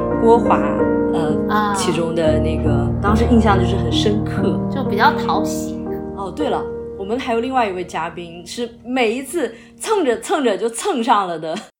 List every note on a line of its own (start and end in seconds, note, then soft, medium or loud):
0.00 2.21 A#1 soft
0.00 0.60 A#3 soft
0.00 0.47 D#4 soft
0.00 0.10 F4 soft
0.00 0.45 C5 medium
0.00 0.12 D5 medium
0.11 0.43 D4 soft
0.11 0.44 A#4 soft
0.35 1.07 G#3 soft
0.45 0.77 D#4 soft
0.45 0.79 C5 soft
0.79 1.57 A#3 soft
0.79 2.21 D4 soft
0.79 2.24 A#4 medium
1.29 2.07 G#3 soft
1.79 2.25 A#3 soft
2.24 6.66 D#1 soft
2.24 6.64 D#5 soft
2.65 7.05 A#1 soft
3.07 7.46 D#2 soft
3.48 7.87 A#2 soft
3.91 8.31 D#3 soft
4.37 8.77 G3 soft
4.86 9.25 A#3 soft
5.34 9.34 D#4 soft
5.86 9.34 G4 soft
6.40 9.33 A#4 soft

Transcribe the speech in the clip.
郭华呃、啊其中的那个，当时印象就是很深刻。就比较讨喜。哦，对了，我们还有另外一位嘉宾，是每一次蹭着蹭着就蹭上了的。